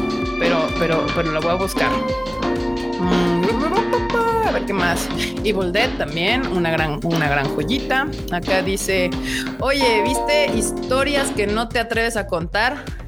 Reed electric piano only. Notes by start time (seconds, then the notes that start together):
Already playing: A#3 C4 F4 F#4
2.40 A#3 C4 D4
2.44 F4
5.09 A3 C4 D4 F4
7.43 A#3 D4 D#4 G4
9.81 A#5
9.99 F4 D5
10.15 D4 A#4 F5
10.31 A#3 G4
10.46 A3 C4 D4 F4